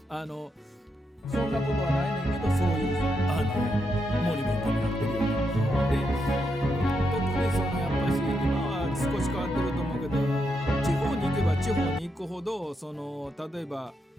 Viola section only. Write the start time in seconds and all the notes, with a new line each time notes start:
1.33 C#4
1.51 C#4
1.70 G#3
1.89 C#4
2.26 G#3
2.44 C#4
2.63 C#4
2.81 A3
2.99 C#4
3.18 C#4
3.37 A3
3.55 B3
3.75 B3
3.93 G#3
4.11 B3
4.47 G#3
4.65 C#4
4.83 C#4
5.01 A3
5.19 C#4
5.38 C#4
5.55 A3
5.74 C#4
5.91 C#4
6.09 B3
6.27 C#4
6.65 B3
6.83 C#4
7.00 C#4
7.17 A#3
7.35 C#4
7.53 C#4
7.72 A#3
7.90 C#4
8.09 C#4
8.27 G#3
8.45 C#4
8.81 G#3
8.99 C#4
9.18 C#4
9.37 B3
9.55 C#4
9.72 C#4
9.92 B3
10.11 C#4
10.67 C#4
10.85 G#3
11.03 E3
11.21 C#4
11.39 A3
11.56 F#3
11.76 C#4